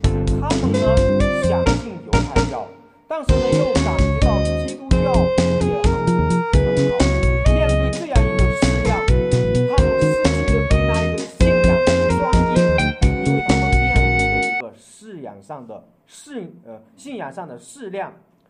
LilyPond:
<<
  \new Staff \with { instrumentName = "Soprano saxophone" } { \time 7/8 \key bes \major \tempo 4 = 129 r4. c''4 d''8 c''8 | bes'8 r8 bes'8 bes'8 r4. | \key f \phrygian c''4 des''4 ees''4 r8 | c''4. aes'8 bes'4. |
ces''4 des''4 ees''4 r8 | cis''4. a'8 b'4. | c''4 des''4 ees''4 r8 | c''4. bes'4 c''8 g''8 |
ges''2.~ ges''8 | }
  \new Staff \with { instrumentName = "Reed electric piano" } { \time 7/8 \key bes \major <d g c' f' a'>8. r16 <d g c' f' a'>8. r16 <d g c' f' c''>4 r8 | <aes bes d'>8 r8 <aes bes d'>8 <aes bes d'>8 r4. | \key f \phrygian <ees aes des' ges' bes'>8. r16 <ees aes des' ges' des''>8. r16 <ees aes des' ges' c''>4 r8 | <c f bes ees' aes'>8. r16 <c f bes ees' aes'>8. r16 <c f bes ees' aes'>4 r8 |
<des ges ces' fes' aes'>8. r16 <des ges ces' fes' ges'>8. r16 <des ges ces' fes' aes'>4 r8 | <cis fis b e' a'>8. r16 <cis fis b e' a'>8. r16 <cis fis b e' fis'>4 r8 | <ees aes des' ges' bes'>8. r16 <ees aes des' ges' bes'>8. r16 <ees aes des' ges' bes'>4 r8 | <f bes ees' aes' c''>8. r16 <f bes ees' aes' c''>8. r16 <f bes ees' aes' ees''>4 r8 |
<ees aes des' ges' ces''>8. r16 <ees aes des' ges' bes'>8. r16 <ees aes des' ges' bes'>4 r8 | }
  \new Staff \with { instrumentName = "Fingered electric bass" } { \clef bass \time 7/8 \key bes \major g,,4~ g,,16 g,8 c,16 g,,16 g,8 r16 f,8 | bes,,16 r8. bes,,16 r16 bes,,16 r4. r16 | \key f \phrygian ees,16 r16 ees16 r16 ees,8 des,8 des,8 ees,8 r8 | f,16 r16 f,16 r16 f,8 f,16 r16 f,16 r16 f16 ees,16 f16 r16 |
des,16 r16 des16 r16 des,8 ces,8 ces,8 des,8 r8 | b,,16 r16 b,,16 r16 b,,8 b,,16 r16 b,,16 r16 b,16 a,,16 b,16 r16 | ees,16 r16 ees16 r16 ees,8 des,8 des,8 fes,8 r8 | f,16 r16 f,16 r16 f,8 f,16 r16 f,16 r16 f16 ees,16 d,16 r16 |
des,16 r16 des16 r16 des,8 ces,8 ces,8 aes,,8 r8 | }
  \new DrumStaff \with { instrumentName = "Drums" } \drummode { \time 7/8 <hh bd>8 <hh bd>8 <hh sn>8 <hh sn>8 <hh bd sn>8 <hh bd>8 hh8 | <bd sn>4 <bd sn>8 <bd sn>8 r4. | <cymc bd>8 <hh sn>8 <hh sn>8 <hh bd sn>8 <hh bd>8 hh8 hh8 | <hh bd>8 <hh bd>8 <hh sn>8 hh8 <hh bd sn>8 hh8 hh8 |
<hh bd>8 <hh sn>8 <hh sn>8 <hh bd>8 <hh bd>8 hh8 <hh sn>8 | <hh bd>8 <hh bd>8 <hh sn>8 <hh sn>8 <hh bd>8 <hh sn>8 hh8 | <hh bd>8 hh8 <hh sn>8 <hh bd>8 <hh bd>8 <hh sn>8 <hh sn>8 | <hh bd>8 <hh bd>8 <hh sn>8 hh8 <hh bd sn>8 <hh sn>8 hh8 |
<hh bd>8 hh8 <hh sn>8 <hh bd>8 <hh bd>8 hh8 hh8 | }
>>